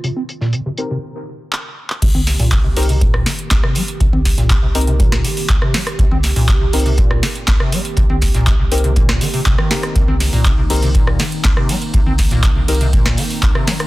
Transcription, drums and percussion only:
0.04 closed hi-hat medium
0.29 closed hi-hat medium
0.41 snare soft
0.53 closed hi-hat medium
0.78 closed hi-hat medium
1.53 clap loud
1.90 clap medium
2.02 kick loud
2.02 closed hi-hat medium
2.02 crash loud
2.15 mid tom medium
2.27 snare medium
2.27 snare soft
2.27 closed hi-hat medium
2.27 open hi-hat loud
2.40 open hi-hat medium
2.52 kick loud
2.52 snare loud
2.52 clap loud
2.52 closed hi-hat medium
2.77 open hi-hat loud
2.77 open hi-hat medium
2.83 closed hi-hat medium
2.89 closed hi-hat medium
3.01 kick loud
3.01 closed hi-hat medium
3.14 cross-stick medium
3.26 snare medium
3.26 closed hi-hat medium
3.26 open hi-hat loud
3.39 closed hi-hat medium
3.51 kick loud
3.51 snare medium
3.51 snare loud
3.51 clap loud
3.51 closed hi-hat medium
3.63 cross-stick medium
3.75 closed hi-hat medium
3.75 open hi-hat loud
3.88 closed hi-hat medium
4.00 kick loud
4.00 closed hi-hat medium
4.13 mid tom medium
4.25 kick medium
4.25 snare soft
4.25 closed hi-hat medium
4.25 open hi-hat loud
4.38 snare soft
4.38 closed hi-hat medium
4.50 kick loud
4.50 snare loud
4.50 clap loud
4.50 closed hi-hat medium
4.50 closed hi-hat loud
4.75 closed hi-hat medium
4.75 open hi-hat loud
4.81 closed hi-hat medium
4.87 closed hi-hat medium
5.00 kick loud
5.00 closed hi-hat medium
5.00 mid tom medium
5.12 cross-stick medium
5.12 snare medium
5.24 closed hi-hat medium
5.24 open hi-hat loud
5.37 open hi-hat medium
5.49 kick loud
5.49 snare loud
5.49 clap loud
5.49 closed hi-hat medium
5.62 cross-stick medium
5.74 snare medium
5.74 closed hi-hat medium
5.74 open hi-hat loud
5.87 cross-stick medium
5.87 closed hi-hat medium
5.87 closed hi-hat soft
5.99 kick loud
5.99 closed hi-hat medium
6.11 mid tom medium
6.23 snare medium
6.23 snare soft
6.23 closed hi-hat medium
6.23 open hi-hat loud
6.36 open hi-hat medium
6.48 kick loud
6.48 snare loud
6.48 clap loud
6.48 closed hi-hat loud
6.48 closed hi-hat medium
6.73 open hi-hat medium
6.73 open hi-hat loud
6.80 closed hi-hat medium
6.86 closed hi-hat medium
6.98 kick loud
6.98 closed hi-hat medium
7.11 cross-stick medium
7.22 snare medium
7.22 closed hi-hat medium
7.22 open hi-hat loud
7.35 closed hi-hat soft
7.48 kick loud
7.48 snare loud
7.48 snare medium
7.48 clap loud
7.48 closed hi-hat medium
7.60 cross-stick medium
7.72 closed hi-hat medium
7.72 open hi-hat loud
7.85 closed hi-hat medium
7.97 kick loud
7.97 closed hi-hat medium
8.10 mid tom medium
8.21 kick medium
8.21 snare soft
8.21 closed hi-hat medium
8.21 open hi-hat loud
8.34 snare soft
8.34 closed hi-hat medium
8.46 kick loud
8.46 snare loud
8.46 clap loud
8.46 closed hi-hat medium
8.72 closed hi-hat medium
8.72 open hi-hat loud
8.78 closed hi-hat medium
8.84 closed hi-hat medium
8.96 kick loud
8.96 closed hi-hat medium
8.96 mid tom loud
9.09 cross-stick medium
9.09 snare medium
9.21 closed hi-hat medium
9.21 open hi-hat loud
9.34 open hi-hat medium
9.46 kick loud
9.46 snare loud
9.46 clap loud
9.46 closed hi-hat medium
9.58 cross-stick medium
9.70 snare medium
9.70 closed hi-hat medium
9.70 open hi-hat loud
9.83 cross-stick medium
9.83 closed hi-hat soft
9.83 closed hi-hat medium
9.96 kick loud
9.96 closed hi-hat medium
10.08 mid tom medium
10.20 snare soft
10.20 closed hi-hat medium
10.20 open hi-hat loud
10.20 ride medium
10.33 open hi-hat medium
10.45 kick loud
10.45 snare loud
10.45 clap loud
10.45 closed hi-hat medium
10.70 open hi-hat medium
10.70 open hi-hat loud
10.70 ride medium
10.76 closed hi-hat medium
10.83 closed hi-hat medium
10.95 kick loud
10.95 closed hi-hat medium
11.07 cross-stick medium
11.19 snare medium
11.19 closed hi-hat medium
11.19 open hi-hat loud
11.19 ride medium
11.32 closed hi-hat medium
11.44 kick loud
11.44 snare loud
11.44 snare medium
11.44 clap loud
11.44 closed hi-hat medium
11.57 cross-stick medium
11.69 closed hi-hat medium
11.69 open hi-hat loud
11.69 ride medium
11.82 closed hi-hat medium
11.94 kick loud
11.94 closed hi-hat medium
12.06 mid tom medium
12.18 kick medium
12.18 snare soft
12.18 closed hi-hat medium
12.18 open hi-hat medium
12.18 ride medium
12.31 snare medium
12.31 closed hi-hat medium
12.43 kick loud
12.43 snare loud
12.43 clap loud
12.43 closed hi-hat medium
12.68 closed hi-hat medium
12.68 open hi-hat loud
12.68 ride medium
12.75 closed hi-hat medium
12.81 closed hi-hat medium
12.93 kick loud
12.93 closed hi-hat medium
12.93 mid tom medium
13.06 cross-stick medium
13.06 snare medium
13.17 closed hi-hat medium
13.17 open hi-hat loud
13.17 ride medium
13.30 open hi-hat medium
13.43 kick loud
13.43 snare loud
13.43 clap loud
13.43 closed hi-hat medium
13.55 cross-stick medium
13.67 snare medium
13.67 closed hi-hat medium
13.67 open hi-hat loud
13.67 ride medium
13.80 cross-stick medium
13.80 closed hi-hat soft
13.80 closed hi-hat medium

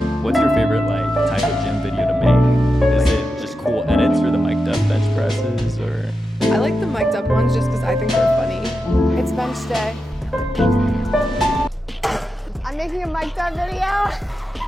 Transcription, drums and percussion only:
0.55 brush sweep soft
1.38 snare soft
1.38 hi-hat pedal soft
2.22 brush sweep soft
3.05 snare soft
3.05 hi-hat pedal soft
3.89 brush sweep soft
4.73 snare soft
4.73 hi-hat pedal soft
5.29 snare soft
5.58 brush sweep soft
5.58 snare soft
6.41 snare soft
6.41 hi-hat pedal soft
7.25 brush sweep soft
8.09 snare soft
8.09 hi-hat pedal soft
8.64 snare soft
8.91 brush sweep soft
9.74 snare soft
9.74 hi-hat pedal soft
10.58 brush sweep soft
11.40 snare soft
11.40 hi-hat pedal soft

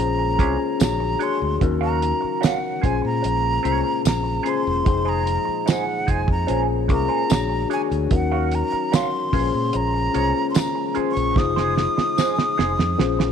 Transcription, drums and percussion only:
0.39 kick loud
0.39 closed hi-hat medium
0.80 snare loud
0.80 closed hi-hat loud
0.80 tambourine loud
1.21 closed hi-hat medium
1.61 kick loud
1.61 closed hi-hat medium
2.02 closed hi-hat medium
2.43 snare loud
2.43 closed hi-hat medium
2.43 tambourine medium
2.83 kick loud
2.83 closed hi-hat medium
3.24 closed hi-hat medium
3.65 closed hi-hat medium
4.05 snare loud
4.05 closed hi-hat loud
4.05 tambourine medium
4.46 closed hi-hat medium
4.86 kick loud
4.86 closed hi-hat medium
5.27 closed hi-hat medium
5.67 snare loud
5.67 closed hi-hat medium
5.67 tambourine medium
6.08 kick medium
6.08 closed hi-hat medium
6.28 kick medium
6.48 closed hi-hat medium
6.89 kick loud
6.89 closed hi-hat medium
7.30 snare loud
7.30 closed hi-hat loud
7.30 tambourine medium
7.71 closed hi-hat medium
7.92 closed hi-hat soft
8.11 kick loud
8.11 closed hi-hat medium
8.51 closed hi-hat medium
8.93 snare loud
8.93 closed hi-hat medium
8.93 tambourine medium
9.33 kick loud
9.33 open hi-hat medium
9.73 closed hi-hat loud
10.14 closed hi-hat medium
10.55 snare loud
10.55 closed hi-hat loud
10.55 tambourine medium
10.95 closed hi-hat medium
11.17 closed hi-hat soft
11.36 kick loud
11.36 snare medium
11.57 snare medium
11.77 snare medium
11.98 snare medium
12.18 snare medium
12.18 tambourine medium
12.38 snare medium
12.59 snare medium
12.79 snare medium
12.99 snare medium
13.20 snare medium

